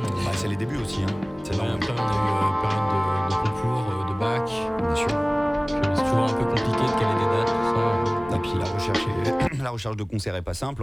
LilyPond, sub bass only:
\new Staff \with { instrumentName = "Sub bass" } { \clef bass \time 4/4 \key g \minor \tempo 4 = 101 g,,16 r16 g,,2 r16 g,,8. d,,8 | g,,16 r16 g,,4. r2 | g,,16 r16 g,,2 r16 g,,8. d,,8 | g,,16 r16 g,,2 r4. | }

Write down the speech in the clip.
On Bah, a- c'est les débuts aussi, hein. Ouais, après, on a eu euh, période de, de concours, de bac. Bien sûr. C'est toujours un peu compliqué de caler des dates, tout ça. Ah, puis la recherche, est- la recherche de concert est pas simple.